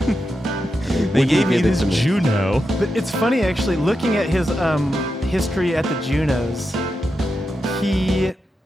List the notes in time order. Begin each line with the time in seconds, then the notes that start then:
0.00 G1 B3 D4 G4 B4, kick, snare, closed hi-hat
0.28 B1, closed hi-hat, tambourine, high conga
0.44 B3 D4 G4 B4, snare, closed hi-hat, tambourine
0.73 A1, kick, closed hi-hat, tambourine, muted conga, high conga
0.81 low conga
0.89 G1 B3 D4 G4 B4, kick, snare, closed hi-hat, tambourine
1.18 closed hi-hat, tambourine
1.27 B1, snare
1.34 B3 D4 G4 B4, snare, closed hi-hat, tambourine, muted conga, high conga
1.49 high conga
1.63 A1 C4 E4 A4 B4, kick, closed hi-hat, tambourine, muted conga, low conga
1.69 G#1 C5
1.79 A1, kick, snare, closed hi-hat, tambourine
2.07 closed hi-hat, tambourine, muted conga, high conga
2.16 A1
2.23 C4 E4 A4 C5, snare, closed hi-hat, tambourine, muted conga
2.38 muted picked electric bass stroke
2.53 B1, kick, closed hi-hat, tambourine, muted conga, high conga
2.60 low conga
2.68 A1 C4 E4 A4 C5, kick, snare, closed hi-hat, tambourine
2.98 B1, closed hi-hat, tambourine, muted conga
3.07 snare
3.13 A1 C4 E4 A4 C5, snare, closed hi-hat, tambourine, muted conga, high conga
3.28 high conga
3.42 A#1, kick, closed hi-hat, tambourine, low conga
3.51 B1
3.58 C2 C4 E4 G4 C5, kick, snare, closed hi-hat, tambourine
3.87 E2, closed hi-hat, tambourine, muted conga, high conga
4.02 C4 E4 G4 B4 C5, snare, closed hi-hat, tambourine
4.31 C2, kick, closed hi-hat, tambourine, high conga
4.39 low conga
4.48 G1 C4 E4 G4 C5, kick, snare, closed hi-hat, tambourine
4.77 closed hi-hat, tambourine, muted conga
4.86 B1
4.93 C4 E4 G4 C5, snare, closed hi-hat, tambourine, muted conga, high conga
5.08 high conga
5.22 C2, kick, closed hi-hat, tambourine, muted conga, low conga
5.30 E1
5.38 F1 C4 F4 A4 C5, kick, snare, closed hi-hat, tambourine
5.67 closed hi-hat, tambourine, muted conga, high conga
5.75 F1
5.83 C4 F4 A4 C5, snare, closed hi-hat, tambourine
5.98 muted picked electric bass stroke
6.12 E1, kick, closed hi-hat, tambourine, muted conga, high conga
6.22 low conga
6.28 F1 C4 F4 A4 C5, kick, snare, closed hi-hat, tambourine, muted conga
6.58 G1, closed hi-hat, tambourine
6.68 snare
6.74 F1 C4 F4 A4 C5, snare, closed hi-hat, tambourine, muted conga, high conga
6.91 high conga
7.03 F1, kick, closed hi-hat, tambourine, muted conga, low conga
7.11 F#1
7.19 G1 B3 D4 G4 B4, kick, snare, closed hi-hat, tambourine
7.47 B1, closed hi-hat, tambourine, high conga
7.63 B3 D4 G4 B4, snare, closed hi-hat, tambourine
7.91 A1, kick, closed hi-hat, tambourine, high conga
8.01 low conga
8.08 G1 B3 D4 G4 B4, kick, snare, closed hi-hat, tambourine